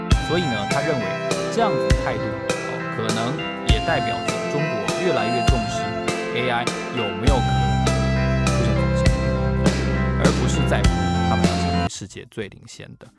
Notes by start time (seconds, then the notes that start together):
Already playing: F3 A3 C4 E4 C5 F5
0.10 C3 E3 C4 G4 E5 G5, kick, closed hi-hat
0.41 G3
0.70 E4 A4 E5, cross-stick, closed hi-hat
1.01 C4 B4
1.30 E3 D5, cross-stick, closed hi-hat
1.58 G3 C5
1.90 C3 E5, kick, closed hi-hat
2.20 G3
2.49 E4 C5, cross-stick, closed hi-hat
2.80 C4 E5
3.09 E3, cross-stick, closed hi-hat
3.39 G3 F5
3.68 F3 C4 A4 F5, kick, closed hi-hat
3.99 A3
4.25 A4 E5, cross-stick, closed hi-hat
4.58 C4 B4
4.85 F3 E5, cross-stick, closed hi-hat
5.16 A3 C5 F5
5.47 F3 F5, kick, closed hi-hat
5.78 A3
6.08 E4 C5, cross-stick, closed hi-hat
6.37 C4 E5
6.67 F3, cross-stick, closed hi-hat
6.97 A3 F5
7.25 C2 C3 E3 C4 G4 E5 G5, kick, closed hi-hat
7.57 G3
7.86 E4 A4 E5, cross-stick, closed hi-hat
8.16 C4 B4
8.46 E3 D5, cross-stick, closed hi-hat
8.76 G3 C5
9.05 C2 C3 E5, kick, closed hi-hat
9.36 G3
9.65 E4 C5, snare, closed hi-hat
9.95 C4 E5
10.25 E3, snare, closed hi-hat
10.54 G3 F5
10.83 F2 F3 C4 A4 E5 G5, kick, closed hi-hat
11.14 A3
11.44 A4 F5, snare, closed hi-hat
11.74 C4 B4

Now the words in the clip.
所以呢，他认为这样子的态度，哦，可能也代表着中国越来越重视 AI 有没有可能 出现风险，哦，而不是在乎他们要成为世界最领先的。